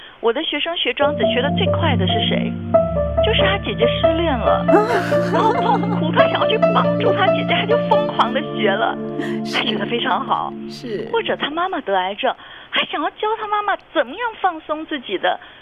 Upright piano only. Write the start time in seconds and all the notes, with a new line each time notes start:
1.01 D5
1.23 E5
1.44 F5
1.66 D5
2.09 F5
2.74 E5
2.96 D5
3.17 E5
3.39 D5
3.82 D5
4.03 E5
4.46 D5
4.68 E5
4.90 F5
5.11 D5
5.55 F5
6.19 E5
6.41 D5
6.62 E5
6.84 D5
7.06 D5
7.27 E5
7.49 F5
7.70 D5
7.92 D5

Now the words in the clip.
我的学生学庄子学得最快的是谁？就是他姐姐失恋了，然后痛哭，他想要去帮助他姐姐，他就疯狂的学了，他学得非常好，是，或者他妈妈得癌症。还想要教他妈妈怎么样放松自己的，